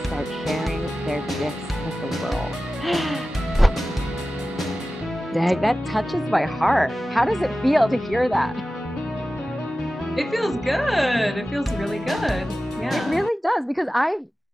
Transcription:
<<
  \new Staff \with { instrumentName = "Analog synth lead" } { \time 4/4 \key a \lydian \tempo 4 = 144 b'8 b'8 a'8 gis'2 r8 | b'8 b'4. dis''8 cis''8 dis''8 dis''8 | e''4 b'2~ b'8 r8 | e'4 dis'8 cis'8 dis'4. b8~ |
b8 b4 gis2 r8 | b8 b4 dis'4 cis'8 dis'8 dis'8 | e'8 cis'8 b2~ b8 r8 | e'4 dis'8 cis'8 dis'4. b8 | }
  \new Staff \with { instrumentName = "Clean electric guitar" } { \time 4/4 \key a \lydian <fis b e' gis'>4 <fis b e' gis'>8 <fis b cis' gis'>8 <fis b cis' gis'>4 <fis b cis' gis'>8 <fis b cis' gis'>8 | <e b cis' a'>4 <e b cis' a'>8 <dis b cis' fis'>8 <dis b cis' fis'>4 <dis b cis' fis'>8 <dis b cis' fis'>8 | <fis b e' gis'>4 <fis b e' gis'>8 <fis b cis' gis'>8 <fis b cis' gis'>4 <fis b cis' gis'>8 <fis b cis' gis'>8 | <e b cis' a'>8 <e b cis' a'>8 <e b cis' a'>8 <dis b cis' fis'>8 <dis b cis' fis'>8 <dis b cis' fis'>8 <dis b cis' fis'>8 <dis b cis' fis'>8 |
<fis b e' gis'>8 <fis b e' gis'>8 <fis b e' gis'>8 <fis b cis' gis'>8 <fis b cis' gis'>8 <fis b cis' gis'>8 <fis b cis' gis'>8 <fis b cis' gis'>8 | <e b cis' a'>8 <e b cis' a'>8 <e b cis' a'>8 <dis b cis' fis'>8 <dis b cis' fis'>8 <dis b cis' fis'>8 <dis b cis' fis'>8 <dis b cis' fis'>8 | <fis b e' gis'>8 <fis b e' gis'>8 <fis b e' gis'>8 <fis b cis' gis'>8 <fis b cis' gis'>8 <fis b cis' gis'>8 <fis b cis' gis'>8 <fis b cis' gis'>8 | <e b cis' a'>8 <e b cis' a'>8 <e b cis' a'>8 <dis b cis' fis'>8 <dis b cis' fis'>8 <dis b cis' fis'>8 <dis b cis' fis'>8 <dis b cis' fis'>8 | }
  \new Staff \with { instrumentName = "Overdriven electric guitar" } { \clef bass \time 4/4 \key a \lydian <e gis b e'>4 <e gis b e'>8 <cis gis b f'>8 <cis gis b f'>4 <cis gis b f'>8 <cis gis b f'>8 | <a, e a cis' e'>4 <a, e a cis' e'>8 <b, dis fis b dis'>8 <b, dis fis b dis'>4 <b, dis fis b dis'>8 <b, dis fis b dis'>8 | <e gis b e'>4 <e gis b e'>8 <cis gis b f'>8 <cis gis b f'>4 <cis gis b f'>8 <cis gis b f'>8 | r1 |
r1 | r1 | r1 | r1 | }
  \new Staff \with { instrumentName = "Fingered electric bass" } { \clef bass \time 4/4 \key a \lydian e,8 r8 dis,16 r16 cis,4. fis,8 r8 | a,,8 r8 fis,16 r16 b,,4. dis,8 r8 | e,8 r8 e,16 r16 cis,4. fis,8 r8 | a,,8 r8. e,16 b,,4~ b,,16 b,8 r16 b,,16 r16 |
e,8 r8. b,,16 cis,4~ cis,16 cis8 r16 e,16 r16 | a,,8 r8. e,16 b,,4~ b,,16 b,8 r16 dis,16 r16 | e,8 r8. b,,16 cis,4~ cis,16 cis8 r16 b,,16 r16 | a,,8 r8. a,,16 b,,4~ b,,16 b,8 r16 dis,16 r16 | }
  \new DrumStaff \with { instrumentName = "Drums" } \drummode { \time 4/4 <hh bd>8 hh8 <hh sn>8 <hh bd>8 hh8 hh8 <hh sn>8 hh8 | <hh bd>8 hh8 <hh sn>8 <hh bd>8 hh8 hh8 <hh sn>8 hh8 | <hh bd>8 <hh bd>8 <hh sn>8 <hh bd>8 hh8 hh8 <hh sn>8 hh8 | r4 r4 r4 r4 |
r4 r4 r4 r4 | r4 r4 r4 r4 | r4 r4 r4 r4 | <hh bd>8 hh8 <hh sn>8 <hh bd>8 hh8 hh8 <hh sn>8 hh8 | }
>>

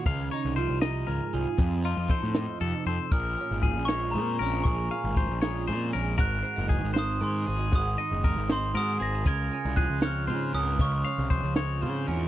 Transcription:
<<
  \new Staff \with { instrumentName = "Glockenspiel" } { \time 6/8 \key des \major \tempo 4. = 78 r2. | r2. | f'''4. des'''8 bes''4 | des'''4 r2 |
ges'''4. ees'''8 c'''4 | ees'''4 r8 c'''8 ees'''8 bes'''8 | aes'''4 ges'''8 f'''4 ees'''8 | des'''4. r4. | }
  \new Staff \with { instrumentName = "Clean electric guitar" } { \time 6/8 \key des \major f''8 des''8 c''8 ees''8 bes'8 aes'8~ | aes'8 f'8 c''4 a'8 c''8 | bes'4 aes'8 des''8 c''8 bes'8~ | bes'8 f''8 c''8 des''8 c''8 bes'8 |
bes'4 aes'8 c''8 bes'8 aes'8~ | aes'8 ees''8 bes'8 c''8 bes'8 aes'8 | bes'4 aes'8 des''8 c''8 bes'8~ | bes'8 f''8 c''8 des''8 c''8 bes'8 | }
  \new Staff \with { instrumentName = "Clean electric guitar" } { \time 6/8 \key des \major << { r8 ees'8 f'8 ees'4 f'8~ | f'8 ees'8 a'8 ees'4 a'8 | aes'8 des'4 aes8 aes'8 des'8 | aes'8 des'4 aes8 aes'8 des'8 |
ges'8 c'16 ees'8. c'8 ges'8 c'16 ees'16 | ges'8 ees'4 c'8 ges'8 c'16 ees'16 | f'8 des'4 c'8 f'8 des'8 | f'8 des'4 c'8 f'8 des'8 | } \\ { <des ees>4 f4 aes,4 | f,4 f4 c4 | bes,4 f4 f,4 | bes,4 f4 f,4 |
aes,4 ees4 aes,4 | aes,4 ees4 aes,4 | des4 f4 aes,4 | des4 f4 aes,4 | } >> }
  \new Staff \with { instrumentName = "Picked electric bass" } { \clef bass \time 6/8 \key des \major des,8 r16 c,8 c,8. des,16 r16 c,16 r16 | f,8. f,16 r16 a,8 r16 f,16 r16 f,16 r16 | bes,,8 r16 aes,,8 bes,,8. bes,8 bes,,8 | bes,,8 r16 aes,,8 bes,,8. bes,8 bes,,8 |
aes,,8 r16 ges,,8 aes,,8. aes,8 aes,,8 | aes,,8 r16 ges,,8 aes,,8. aes,8 aes,,8 | des,8 r16 c,8 des,8. des8 des,8 | des,8 r16 c,8 des,8. des8 fes,8 | }
  \new DrumStaff \with { instrumentName = "Drums" } \drummode { \time 6/8 <hh bd>8 hh8 hh8 <hh sn>8 hh8 hh8 | <hh bd>8 hh8 <hh bd>8 <hh sn>8 hh8 hh8 | <hh bd>8 hh8 <hh bd>8 <hh sn>8 hh8 hh8 | <hh bd>8 hh8 <hh bd>8 <hh sn>8 hh8 hh8 |
<hh bd>8 hh8 <hh bd>8 <hh sn>8 hh8 hh8 | <hh bd>8 hh8 <hh bd>8 <hh sn>8 hh8 hh8 | <hh bd>8 hh8 <hh bd>8 <hh sn>8 hh8 hh8 | <hh bd>8 hh8 <hh bd>8 <hh sn>8 hh8 hh8 | }
>>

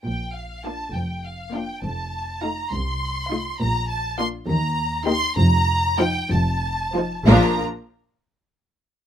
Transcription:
<<
  \new Staff \with { instrumentName = "Violin section" } { \time 6/8 \key bes \major \tempo 4. = 67 g''8 f''8 a''8 g''8 f''8 g''8 | a''4 bes''8 c'''4. | bes''8 a''8 c'''8 bes''4 c'''8 | bes''4 g''8 a''4. |
bes''8 r2 r8 | }
  \new Staff \with { instrumentName = "Violin section" } { \time 6/8 \key bes \major r4 <f' f''>8 r4 <f' f''>8 | r4 <f' f''>8 r4 <f' f''>8 | r4 <f' f''>8 r4 <g' ees''>8 | r4 <f' c''>8 r4 <f' c''>8 |
<f' bes'>8 r2 r8 | }
  \new Staff \with { instrumentName = "Viola section" } { \time 6/8 \key bes \major r4 <bes d'>8 r4 <bes d'>8 | r4 <a ees'>8 r4 <a ees'>8 | r4 <bes d'>8 r4 <bes ees'>8 | r4 <f ees'>8 r4 <f ees'>8 |
<f d'>8 r2 r8 | }
  \new Staff \with { instrumentName = "Cello section" } { \clef bass \time 6/8 \key bes \major bes,4. f,4. | f,4. c,4. | bes,4. ees,4. | f,4. f,4. |
bes,8 r2 r8 | }
  \new Staff \with { instrumentName = "Double bass section" } { \clef bass \time 6/8 \key bes \major bes,,4. f,,4. | f,,4. c,4. | bes,,4. ees,4. | f,,4. f,,4. |
bes,,8 r2 r8 | }
>>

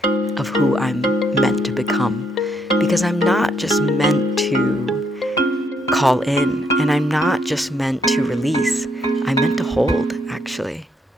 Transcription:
<<
  \new Staff \with { instrumentName = "Synth pluck" } { \time 4/4 \key f \minor \tempo 4 = 90 c''16 r8 bes'16 r8 c''16 c''16 aes'8. r8. bes'16 r16 | c''16 r8 bes'16 r8 aes'16 bes'16 c''16 r16 aes'16 r8 aes'16 r16 c''16 | r1 | r1 | }
  \new Staff \with { instrumentName = "Marimba" } { \time 4/4 \key f \minor <aes ees' f'>8. <aes ees' f'>16 r8 <aes ees' f'>16 r16 <aes ees' f'>16 r8 <aes ees' f'>16 r4 | <aes ees' f'>8. <aes ees' f'>16 r8 <aes ees' f'>16 r16 <aes ees' f'>16 r8 <aes ees' f'>16 r4 | <c' des' f'>8. <c' des' f'>16 r8 <c' des' f'>16 r16 <c' des' f'>16 r8 <c' des' f'>16 r4 | <bes c' aes'>8. <bes c' aes'>16 r8 <bes c' aes'>16 r16 <bes c' aes'>16 r8 <bes c' aes'>16 r4 | }
>>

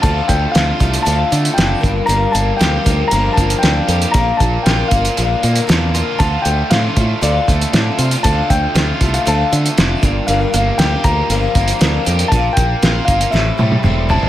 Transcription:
<<
  \new Staff \with { instrumentName = "Grand piano" } { \time 4/4 \key d \minor \tempo 4 = 117 a''8 g''8 f''4 a''4 g''8. r16 | bes''8 a''8 g''4 bes''8 a''8 g''4 | bes''8 a''8 g''8 f''2 r8 | a''8 g''8 f''4 d''4 r4 |
a''8 g''4~ g''16 f''16 a''4. r8 | f''8 f''8 g''8 bes''4. r4 | a''8 g''4 f''8 e''4. a''8 | }
  \new Staff \with { instrumentName = "Twelve-string acoustic guitar" } { \time 4/4 \key d \minor <d f d' f' a'>8 <d' f' a'>8 <f d' f' a'>8 <d' f' a'>8 <d f d' f' a'>8 <d' f' a'>8 <f d' f' a'>8 <f bes d' bes'>8 | <g, d f bes d' bes'>8 <f bes d' bes'>8 <f bes d' bes'>8 <f bes d' bes'>8 <g, d f bes d' bes'>8 <f bes d' bes'>8 <f bes d' bes'>8 <f bes d' bes'>8 | <bes, d f bes d' bes'>8 <f bes d' bes'>8 <f bes d' bes'>8 <f bes d' bes'>8 <bes, d f bes d' bes'>8 <f bes d' bes'>8 <f bes d' bes'>8 <f bes d' bes'>8 | <d f d' f' a'>8 <d' f' a'>8 <f d' f' a'>8 <d' f' a'>8 <d f d' f' a'>8 <d' f' a'>8 <f d' f' a'>8 <d' f' a'>8 |
<d f d' f' a'>8 <d' f' a'>8 <f d' f' a'>8 <d' f' a'>8 <d f d' f' a'>8 <d' f' a'>8 <f d' f' a'>8 <f bes d' bes'>8 | <g, d f bes d' bes'>8 <f bes d' bes'>8 <f bes d' bes'>8 <f bes d' bes'>8 <g, d f bes d' bes'>8 <f bes d' bes'>8 <f bes d' bes'>8 <f bes d' bes'>8 | <bes, d f bes d' bes'>8 <f bes d' bes'>8 <f bes d' bes'>8 <f bes d' bes'>8 <a, e g c' e' a'>8 <g c' e' a'>8 <g c' e' a'>8 <g c' e' a'>8 | }
  \new Staff \with { instrumentName = "Overdriven electric guitar" } { \time 4/4 \key d \minor <d a d' f'>8 a8 f'8 a8 d8 a8 d'8 g,8 | g,8 bes8 g'8 bes8 f8 bes8 d'8 g'8 | bes,8 bes8 f'8 bes8 d8 bes8 d'8 f'8 | d8 a8 f'8 a8 d8 a8 d'8 f'8 |
d8 a8 f'8 a8 d8 a8 d'8 g,8 | g,8 bes8 g'8 bes8 f8 bes8 d'8 g'8 | bes,8 bes8 f'8 bes8 a,8 g8 c'8 e'8 | }
  \new Staff \with { instrumentName = "Fingered electric bass" } { \clef bass \time 4/4 \key d \minor d,8 d,8 d,8 c,8 d,8 d8 fis,,8 g,,8 | g,,8 g,,8 d,8 d,8 g,,8 g,,8 d,8 f,8 | bes,,8 bes,,8 bes,,8 g,,8 bes,,8 bes,8 e,4 | d,8 d,8 a,8 a,8 d,8 d,8 a,8 c8 |
d,8 d,8 d,8 c,8 d,8 d8 f,,8 g,,8 | g,,8 g,,8 d,8 d,8 g,,8 g,,8 d,8 f,8 | bes,,8 bes,,8 bes,,8 g,,8 a,,8 a,8 e,,4 | }
  \new DrumStaff \with { instrumentName = "Drums" } \drummode { \time 4/4 <hh bd>8 <hh bd>8 <hh sn>8 <hh bd>16 hh16 hh8 hh16 hh16 <hh sn>8 <hh bd>8 | hh8 hh8 <hh sn>8 <hh bd>8 hh8 <hh bd>16 hh16 <hh sn>8 hh16 hh16 | <hh bd>8 <hh bd>8 <hh sn>8 <hh bd>16 hh16 hh8 hh16 hh16 <hh sn>8 hh8 | <hh bd>8 hh8 <hh sn>8 <hh bd>8 hh8 <hh bd>16 hh16 <hh sn>8 hh16 hh16 |
<hh bd>8 <hh bd>8 <hh sn>8 <hh bd>16 hh16 hh8 hh16 hh16 <hh sn>8 <hh bd>8 | hh8 hh8 <hh sn>8 <hh bd>8 hh8 <hh bd>16 hh16 <hh sn>8 hh16 hh16 | <hh bd>8 <hh bd>8 <hh sn>8 <hh bd>16 hh16 sn8 tommh16 tommh16 toml8 tomfh16 tomfh16 | }
>>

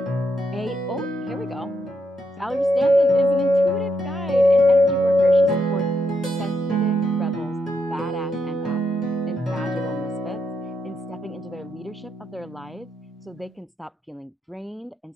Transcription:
\new Staff \with { instrumentName = "Steel-string acoustic guitar" } { \time 3/4 \key b \major \tempo 4 = 98 << { r8 fis'8 b'8 dis'4. | r8 fis'8 cis''8 cis'4 cis'8 | r8 fis'8 cis''8 cis'4 cis'8 | <gis b gis' b'>8 gis'8 gis'16 b'16 b4 b8~ |
b8 gis'8 b'8 b4 b8 | <fis dis' fis' b'>2.~ | <fis dis' fis' b'>2. | } \\ { <b, fis>2 ais,8 gis,8 | fis,2 fis4 | fis,2 fis4 | e2 gis4 |
e2 gis4 | b,2.~ | b,2. | } >> }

